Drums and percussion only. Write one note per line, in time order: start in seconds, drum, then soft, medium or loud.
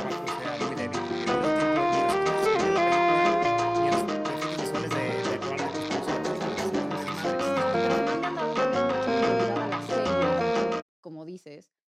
0.10 high bongo soft
0.10 high conga soft
0.10 high timbale medium
0.10 short guiro medium
0.10 maracas soft
0.27 high bongo medium
0.27 high conga soft
0.27 high timbale medium
0.27 long guiro medium
0.27 claves medium
0.27 maracas medium
0.44 high bongo soft
0.44 high conga soft
0.44 high timbale medium
0.60 high bongo medium
0.60 high conga medium
0.60 high timbale medium
0.60 low timbale medium
0.60 short guiro medium
0.60 claves medium
0.60 maracas medium
0.77 high bongo soft
0.77 short guiro medium
0.77 maracas soft
0.93 high bongo medium
0.93 high conga soft
0.93 high timbale medium
0.93 long guiro medium
0.93 maracas medium
1.10 high conga soft
1.26 high bongo soft
1.26 low bongo medium
1.26 high conga medium
1.26 high timbale medium
1.26 low timbale medium
1.26 short guiro medium
1.26 claves medium
1.26 maracas medium
1.43 high bongo soft
1.43 high conga medium
1.43 high timbale medium
1.43 short guiro medium
1.43 maracas soft
1.59 high bongo medium
1.59 high conga soft
1.59 high timbale medium
1.59 long guiro medium
1.59 maracas medium
1.76 high bongo soft
1.76 high conga soft
1.76 high timbale medium
1.76 claves medium
1.92 high bongo medium
1.92 high conga medium
1.92 low timbale medium
1.92 short guiro medium
1.92 maracas medium
2.09 high bongo soft
2.09 high conga medium
2.09 high timbale medium
2.09 short guiro medium
2.09 maracas soft
2.25 high bongo medium
2.25 high conga soft
2.25 low conga medium
2.25 high timbale medium
2.25 long guiro medium
2.25 claves medium
2.25 maracas medium
2.42 high conga soft
2.42 maracas medium
2.59 high bongo soft
2.59 low bongo medium
2.59 high conga medium
2.59 high timbale medium
2.59 low timbale medium
2.59 short guiro medium
2.59 maracas medium
2.75 high bongo soft
2.75 high conga soft
2.75 high timbale medium
2.75 short guiro medium
2.75 maracas soft
2.91 high bongo medium
2.91 high conga soft
2.91 high timbale medium
2.91 long guiro medium
2.91 claves medium
2.91 maracas medium
3.08 high bongo soft
3.08 high conga soft
3.08 high timbale medium
3.25 high bongo medium
3.25 high conga loud
3.25 high timbale medium
3.25 low timbale medium
3.25 short guiro medium
3.25 claves medium
3.25 maracas medium
3.42 high bongo soft
3.42 short guiro medium
3.42 maracas soft
3.58 high bongo medium
3.58 high conga soft
3.58 high timbale medium
3.58 long guiro medium
3.58 maracas medium
3.75 high conga soft
3.75 maracas medium
3.91 high bongo soft
3.91 low bongo medium
3.91 high conga medium
3.91 high timbale loud
3.91 low timbale medium
3.91 short guiro medium
3.91 claves medium
3.91 maracas medium
4.08 high bongo soft
4.08 high conga medium
4.08 high timbale medium
4.08 short guiro medium
4.08 maracas soft
4.25 high bongo medium
4.25 high timbale medium
4.25 long guiro medium
4.25 maracas medium
4.41 high bongo soft
4.41 high conga soft
4.41 high timbale loud
4.41 claves medium
4.41 maracas medium
4.58 high bongo medium
4.58 high conga medium
4.58 low timbale medium
4.58 short guiro medium
4.58 maracas medium
4.74 high bongo soft
4.74 high conga medium
4.74 high timbale medium
4.74 short guiro medium
4.74 maracas soft
4.91 high bongo medium
4.91 high conga soft
4.91 low conga medium
4.91 high timbale medium
4.91 long guiro medium
4.91 claves medium
4.91 maracas medium
5.09 high conga soft
5.24 high bongo soft
5.24 low bongo medium
5.24 high conga medium
5.24 high timbale medium
5.24 low timbale medium
5.24 short guiro medium
5.24 maracas medium
5.41 high bongo soft
5.41 high conga soft
5.41 high timbale medium
5.41 short guiro medium
5.41 maracas soft
5.57 high bongo medium
5.57 high conga soft
5.57 high timbale medium
5.57 long guiro medium
5.57 claves medium
5.57 maracas medium
5.74 high bongo soft
5.74 high conga soft
5.74 maracas medium
5.91 high bongo medium
5.91 high conga medium
5.91 high timbale medium
5.91 short guiro medium
5.91 claves medium
5.91 maracas medium
6.08 high bongo loud
6.08 low timbale medium
6.08 short guiro medium
6.08 maracas soft
6.24 high conga soft
6.24 low timbale medium
6.24 long guiro medium
6.24 maracas medium
6.41 low bongo medium
6.41 high conga soft
6.41 low timbale medium
6.41 maracas medium
6.57 high conga medium
6.57 low timbale medium
6.57 short guiro medium
6.57 claves medium
6.57 maracas medium
6.74 low bongo medium
6.74 high conga medium
6.74 low timbale medium
6.74 short guiro medium
6.74 maracas soft
6.90 high bongo medium
6.90 high conga soft
6.90 high timbale medium
6.90 long guiro medium
7.07 high bongo soft
7.07 high conga soft
7.07 high timbale medium
7.07 claves medium
7.23 high bongo medium
7.23 high conga medium
7.23 low timbale medium
7.23 short guiro medium
7.39 high bongo soft
7.39 high conga medium
7.39 high timbale medium
7.39 short guiro medium
7.56 high bongo medium
7.56 high conga soft
7.56 low conga medium
7.56 high timbale medium
7.56 long guiro medium
7.56 claves medium
7.73 high conga soft
7.73 low conga medium
7.90 high bongo soft
7.90 low bongo medium
7.90 high conga medium
7.90 high timbale medium
7.90 low timbale medium
7.90 short guiro medium
8.06 high bongo soft
8.06 high conga soft
8.06 high timbale medium
8.06 short guiro medium
8.23 high bongo medium
8.23 high conga soft
8.23 high timbale medium
8.23 long guiro medium
8.23 claves medium
8.39 high bongo soft
8.39 high conga soft
8.39 high timbale medium
8.55 high bongo medium
8.55 high conga medium
8.55 high timbale medium
8.55 low timbale medium
8.55 short guiro medium
8.55 claves medium
8.73 high bongo soft
8.73 short guiro medium
8.89 high bongo medium
8.89 high conga soft
8.89 high timbale medium
8.89 long guiro medium
9.06 high conga soft
9.22 high bongo soft
9.22 low bongo medium
9.22 high conga medium
9.22 high timbale medium
9.22 low timbale medium
9.22 short guiro medium
9.22 claves medium
9.39 high bongo soft
9.39 high conga medium
9.39 high timbale medium
9.39 short guiro medium
9.56 high bongo medium
9.56 high conga soft
9.56 high timbale medium
9.56 long guiro medium
9.72 high bongo soft
9.72 high conga soft
9.72 high timbale medium
9.72 claves medium
9.89 high bongo medium
9.89 high conga medium
9.89 low timbale medium
9.89 short guiro medium
10.05 high bongo soft
10.05 high conga medium
10.05 high timbale medium
10.05 short guiro medium
10.21 high bongo medium
10.21 high conga soft
10.21 low conga medium
10.21 high timbale medium
10.21 long guiro medium
10.21 claves medium
10.38 high conga soft
10.55 high bongo soft
10.55 low bongo medium
10.55 high conga medium
10.55 high timbale medium
10.55 low timbale medium
10.55 short guiro medium
10.72 high bongo soft
10.72 high conga soft
10.72 high timbale medium
10.72 short guiro medium